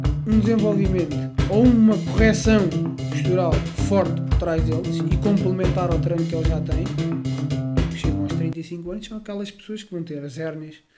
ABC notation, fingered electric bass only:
X:1
M:4/4
L:1/16
Q:1/4=113
K:Cmix
V:1 name="Fingered electric bass" clef=bass
z2 B,, z E,2 C, z C, z C, C,2 z2 C,- | C,2 C, z E, z C,2 C,2 z2 G,,2 C,2 | z2 B,, z E,2 C, z C, z C, C,2 z2 C,- | C,2 C, z E, z C,2 C,2 z2 G,,2 C,2 |]